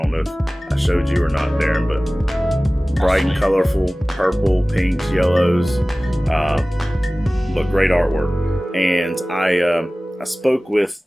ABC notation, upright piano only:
X:1
M:4/4
L:1/16
Q:"Swing 16ths" 1/4=133
K:F#m
V:1 name="Upright piano"
z2 E6 C4 ^D4- | ^D3 z6 z C6- | C z8 z3 G B3- | B4 z4 ^E6- E z |
F16- | F16 |]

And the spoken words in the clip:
don't know if I showed you or not, Darren, but bright and colorful, purple, pinks, yellows, um, but great artwork. And I um, I spoke with